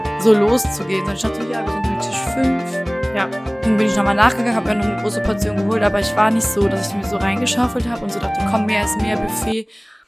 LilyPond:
<<
  \new Staff \with { instrumentName = "Flute" } { \time 4/4 \key bes \major \tempo 4 = 101 a''8 f''16 g''8. c'''16 r8. g''16 a''8. g''16 f''16~ | f''8 d''16 c''8. d''16 c''4.~ c''16 g''16 f''16~ | f''8 d''16 ees''8. f''16 d''8. c''8 d''8 g''16 f''16~ | f''8 d''16 r8. f''16 g''8. bes''8 g''8 a''16 g''16 | }
  \new Staff \with { instrumentName = "Cavaquinho" } { \time 4/4 \key bes \major <a' d'' f'' bes''>8 <a' d'' f'' bes''>16 <a' d'' f'' bes''>16 r16 <d'' f'' bes''>16 <a' d'' f'' bes''>16 <d'' f'' bes''>16 <d' g' d'' ees''>8 <d' g' d'' ees''>16 <d' g' d'' ees''>16 r16 <g' d'' ees''>16 <d' g' d'' ees''>16 <g' d'' ees''>16 | <g' a' f'' a''>8 <g' a' f'' a''>16 <g' a' f'' a''>16 r16 <g' f'' a''>16 <g' a' f'' a''>16 <g' f'' a''>16 <g' a' f'' a''>8 <g' a' f'' a''>16 <g' a' f'' a''>16 r16 <g' f'' a''>16 <g' a' f'' a''>16 <g' f'' a''>16 | <d' bes' d'' g''>8 <d' bes' d'' g''>16 <d' bes' d'' g''>16 r16 <bes' d'' g''>16 <d' bes' d'' g''>16 <bes' d'' g''>16 <d' a' c'' f''>8 <d' a' c'' f''>16 <d' a' c'' f''>16 r16 <a' c'' f''>16 <d' a' c'' f''>16 <a' c'' f''>16 | <g' bes' d'' f''>8 <g' bes' d'' f''>16 <g' bes' d'' f''>16 r16 <bes' d'' f''>16 <g' bes' d'' f''>16 <bes' d'' f''>16 <f' g' ees'' f''>8 <f' g' ees'' f''>16 <f' g' ees'' f''>16 r16 <g' ees'' f''>16 <f' g' ees'' f''>16 <g' ees'' f''>16 | }
  \new Staff \with { instrumentName = "Nylon-string guitar" } { \time 4/4 \key bes \major << { <bes f' a'>8. <bes f' a'>8 <bes f' a'>8. <bes d' g'>16 <bes d' g'>8. <bes d' g'>8 r16 <a c' g'>16~ | <a c' g'>8. <a c' g'>8 <a c' g'>4 <a c' g'>8. <a c' g'>8. <g d' f'>16~ | <g d' f'>8. <g d' f'>8 <g d' f'>8. <f c' d'>16 <f c' d'>8. <f c' d'>8 r16 <f bes d'>16~ | <f bes d'>16 <f bes d'>8 <f bes d'>8. <f bes d'>8 <f bes ees'>8. <f bes ees'>8 <f bes ees'>8. | } \\ { d4 d4 ees4 bes,4 | f4 c4 f4 c4 | bes,4 f4 a,4 a,4 | g,4 d4 g,4 g,4 | } >> }
  \new Staff \with { instrumentName = "Nylon-string guitar" } { \clef bass \time 4/4 \key bes \major d4 d4 ees4 bes,8 c8 | f4 c4 c4 c8 f8 | bes,4 aes,4 a,4 a,8 ges,8 | g,4 d4 g,4 bes,8 bes,8 | }
  \new DrumStaff \with { instrumentName = "Drums" } \drummode { \time 4/4 <hh bd>16 ss16 hh16 <bd ss>16 <hh bd>16 ss16 hh16 <bd ss>16 <hh bd>16 ss16 hh16 <bd ss>16 <hh bd>16 <hh ss>16 hh16 <bd ss>16 | <hh bd>16 ss16 hh16 <hh bd ss>16 <hh bd>16 <hh ss>16 hh16 <hh bd ss>16 <hh bd>16 <hh ss>16 hh16 <hh bd ss>16 <hh bd>16 ss16 hh16 <hh bd ss>16 | <hh bd>16 ss16 hh16 <bd ss>16 <hh bd>16 ss16 hh16 <bd ss>16 <hh bd>16 ss16 hh16 <bd ss>16 <hh bd>16 <hh ss>16 hh16 <bd ss>16 | <hh bd>16 ss16 hh16 <hh bd ss>16 <hh bd>16 <hh ss>16 hh16 <hh bd ss>16 <hh bd>16 <hh ss>16 hh16 <hh bd ss>16 <hh bd>16 ss16 hh16 <hh bd ss>16 | }
>>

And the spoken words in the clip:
so loszugehen. Sondern ich dachte so, ja, wir sind halt Tisch fünf. Ja. Dann bin ich nochmal nachgegangen, habe mir noch eine große Portion geholt, aber ich war nicht so, dass ich mir so reingeschaufelt habe und so dachte, komm, mehr ist mehr Buffet.